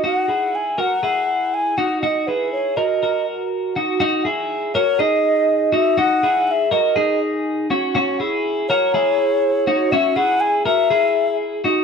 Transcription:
0.04 D#4 F#4 F#5
0.28 E4 G#4
0.55 G#5
0.78 F#4 A#4 F#5
1.03 E4 G#4
1.54 G#5
1.78 D#4 F#4 F#5
2.02 D#4 F#4 D#5
2.27 E4 G#4 B4
2.52 C#5
2.77 F#4 A#4 D#5
3.03 F#4 A#4
3.76 D#4 F#4
4.00 D#4 F#4
4.25 E4 G#4
4.74 F#4 A#4 C#5
4.99 D#4 G#4 D#5
5.73 D#4 F#4 E5
5.98 D#4 F#4 F#5
6.23 E4 G#4
6.47 E5 F#5
6.71 F#4 A#4 D#5
6.96 D#4 G#4
7.70 C#4 F#4
7.95 C#4 F#4
8.20 E4 G#4
8.69 F#4 A#4 C#5
8.94 E4 G#4
9.67 D#4 F#4
9.91 C#4 F#4 E5
10.16 E4 G#4 F#5
10.40 G#5
10.66 F#4 A#4 E5
10.90 E4 G#4
11.64 D#4 F#4

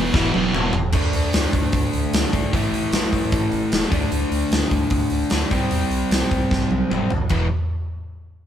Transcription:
Already playing: E1 E2 B2 E3
0.14 E1 E2 B2 E3, kick, snare
0.33 E1 E2 B2 E3, high tom
0.54 E1, mid tom
0.73 E1, floor tom
0.92 D2 D3 A3 D4, kick, crash
1.12 D2, open hi-hat
1.33 D2, snare, open hi-hat
1.53 D2, kick, open hi-hat
1.72 D2, kick, open hi-hat
1.93 D2, open hi-hat
2.13 D2, snare, open hi-hat
2.32 B1 D3 A3 D4, kick, open hi-hat
2.51 A1 A2 E3, kick, open hi-hat
2.55 A3
2.72 A1, open hi-hat
2.92 A1, snare, open hi-hat
3.13 A1, kick, open hi-hat
3.32 A1, kick, open hi-hat
3.52 A1, open hi-hat
3.72 E1, snare, open hi-hat
3.90 D2 D3 A3 D4, kick, open hi-hat
4.12 D2, open hi-hat
4.31 D2, open hi-hat
4.51 D2, snare, open hi-hat
4.71 D2, kick, open hi-hat
4.90 D2, kick, open hi-hat
5.10 D2, open hi-hat
5.30 D2 D3, snare, open hi-hat
5.34 A3 D4
5.50 C2 C3 G3, kick, open hi-hat
5.54 C4
5.71 E2, open hi-hat
5.90 C2, open hi-hat
6.11 C2, snare, open hi-hat
6.31 C2, kick, open hi-hat
6.51 C2, kick, snare
6.71 C2, high tom
6.91 G1 C3 G3 C4, mid tom
7.10 C2, floor tom
7.29 E1 E2 B2 E3, kick, crash

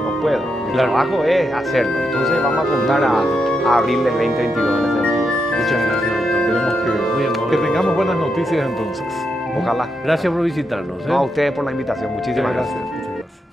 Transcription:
Already playing: G#2 D#4 D#5 C6
0.20 A#2 G4 D#5 A#5
0.46 C#5
0.68 C3 F4 C5
0.95 A#4
1.17 C#3 A#4
1.65 C3 E4 C5 G6
1.90 E4
2.13 A#2 G4 F6
2.50 E6
2.62 G#2 F4 G#4 C5 D#6
2.87 D#4
3.09 C#3 F4 A#4 C#5 C#6
3.59 F3 G4 G#4
3.82 G#4
4.07 D#3 F4 A#4 C#5
4.55 A#2 D4 F4 D5 F6
5.03 F4 D5 A#6
5.28 A6
5.52 A#2 E4 C5 G6
5.90 F6
6.00 A2 F4 C5 A6
6.26 G6
6.50 F4 C5 F6
6.87 E6
6.98 A4 D6
7.36 C6
7.47 G2 E4 A#4 C5 D6
7.96 E4 G4 C5 C6
8.34 A#5
8.46 A2 F4 C5 A5
8.72 A#5
8.96 C3 E4 C5 A5
9.46 E4 C5 G5
10.48 F2 A3 C4 C5
10.73 A3 C4 C5
10.98 F2 A3 C4 C5 D5
11.21 A3 C4 C5
11.46 F2 A3 C4 C5
11.70 A3 C4 C5
11.85 E5
11.94 F2 A3 C4 C5 F5
12.19 A3 C4 C5
12.43 F2 A3 C4 C5 A5
12.68 A3 C4 C5
12.91 F2 A#3 D4 A#4
13.15 A#3 D4 A#4

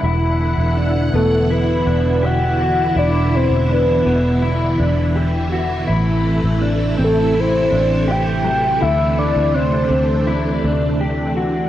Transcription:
0.03 E1 B2 D3 E3 E4 F#5
0.58 E1
0.77 D4
1.14 E1 B3 A4
1.50 E4 B4
1.87 E1 D4
2.23 G4 F#5
2.60 F#4
2.96 E1 E4 D5
3.36 C5
3.50 E1
3.69 D4 B4
4.06 E1 B3
4.42 E4
4.79 E1 D4
5.16 G4
5.52 F#4
5.87 A1 C3 A3 E4
6.44 A1
6.61 D4
6.98 A1 C4
7.04 A4
7.34 E4
7.40 C5
7.71 A1 D4
8.08 G4 G5
8.44 F#3
8.81 D2 D4 E4 E5
9.19 D5
9.36 D2
9.54 D4 C5
9.90 D2 C4
10.27 E4
10.64 D2 D4
11.01 G4
11.37 F#4

